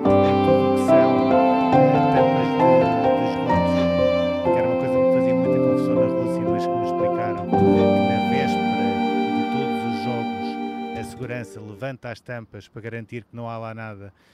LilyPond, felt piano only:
\new Staff \with { instrumentName = "Felt piano" } { \time 4/4 \key g \dorian \tempo 4 = 60 << { d''4 e''8 f''8 g''16 f''16 g''8 a''16 f''16 g''8 | bes''4 a''2 r4 | <g, g d' bes' d'' g''>1 | } \\ { g,8 c''8 e'8 c''8 d8 c''8 e'8 c''8 | f,8 c''8 f'8 c''8 c8 c''8 f'8 c''8 | r1 | } >> }